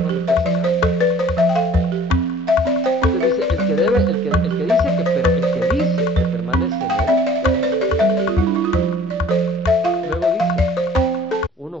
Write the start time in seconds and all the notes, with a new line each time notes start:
Already playing: F3
0.09 G4, calabash click
0.27 B4 E5
0.37 calabash thump, calabash click
0.46 F3 D5
0.55 calabash click
0.64 C5
0.82 F3 A4, calabash thump, calabash click
1.00 B4 D5
1.10 calabash click
1.19 C5
1.29 calabash thump, calabash click
1.37 F3 E5, calabash click
1.49 G5
1.55 A4 F5
1.74 F3 B4, calabash thump, calabash click
1.84 calabash click
1.92 G4
2.10 C4, calabash thump, calabash click
2.30 calabash click
2.47 E5 F5
2.57 calabash thump, calabash click
2.66 C4 D5
2.76 calabash click
2.84 C5 G5
3.02 C4 A4, calabash thump, calabash click
3.20 B4 E5
3.32 calabash click
3.42 D5
3.50 calabash thump, calabash click
3.58 G3 D5, calabash click
3.78 B4
3.88 calabash click
3.95 G3 C5, calabash thump, calabash click
4.07 calabash click
4.13 A4
4.31 F3, calabash thump, calabash click
4.51 G4, calabash click
4.69 B4 E5
4.79 calabash thump, calabash click
4.87 F3 D5
4.98 calabash click
5.05 C5
5.24 F3 B4, calabash thump, calabash click
5.42 C5 D5
5.53 calabash click
5.62 C5
5.70 calabash thump, calabash click
5.79 F3 D5, calabash click
5.98 A4 D5
6.07 calabash click
6.16 F3 B4, calabash thump, calabash click
6.25 calabash click
6.53 C4, calabash thump, calabash click
6.62 calabash click
6.72 F5
6.81 G5
6.90 F5 G5
6.99 E5, calabash thump, calabash click
7.07 C4 D5 E5, calabash click
7.17 E5
7.26 D5 F5
7.36 E5
7.44 C4 C5 D5, calabash thump, calabash click
7.54 C5
7.63 B4 D5, calabash click
7.72 A4, calabash click
7.81 G4 D5, calabash click
7.91 A4, calabash thump, calabash click
7.99 G3 B4 E5
8.10 A4, calabash click
8.17 G4 D5
8.27 F4, calabash click
8.37 G3 E4, calabash thump, calabash click
8.47 D4
8.55 E4, calabash click
8.64 F4, calabash click
8.73 F3 C5, calabash thump, calabash click
8.93 calabash click
9.10 D5, calabash click
9.20 calabash thump, calabash click
9.29 F3 A4 C5, calabash click
9.48 calabash click
9.66 A4 E5, calabash thump, calabash click
9.84 F4 F5
9.94 calabash click
10.03 B4
10.12 calabash thump, calabash click
10.22 E5
10.31 calabash click
10.40 F3 F5
10.50 calabash click
10.58 D5, calabash thump, calabash click
10.68 calabash click
10.77 C5, calabash click
10.87 calabash click
10.95 C4 C5 G5, calabash thump, calabash click
11.15 calabash click
11.31 A4 A5, calabash click
11.43 calabash thump, calabash click